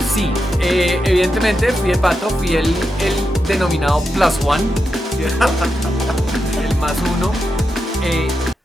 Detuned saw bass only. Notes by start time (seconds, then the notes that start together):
Already playing: G1
0.62 C2
0.88 A#1
1.06 A#1
2.29 F1
2.56 G1
3.35 D2
3.80 A#1
3.88 F1
5.12 C2
5.39 C2
6.27 G1
6.53 F1
6.71 F1
7.94 C2
8.21 C2